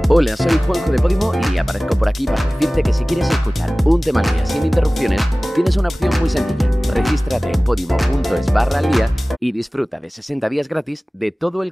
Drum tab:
HH |xxoxxxoxxooxxxox|xxoxxxoxxxoxxxox|xxoxxxoxxooxxxox|xxoxxxoxxxoxxxox|
CP |----x-------x---|----x-------x---|----x-------x---|----x-------x---|
SD |---------------r|---------------r|---------------r|---------------r|
BD |o---o---o---o---|o---o---o---o---|o---o---o---o---|o---o---o---o---|

HH |xxoxxxoxxooxxxox|
CP |----x-------x---|
SD |---------------r|
BD |o---o---o---o---|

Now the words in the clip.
Hola, soy Juanjo de Podimo y aparezco por aquí para decirte que si quieres escuchar un tema al día sin interrupciones, tienes una opción muy sencilla. Regístrate en podimo.es barra al día y disfruta de 60 días gratis de todo el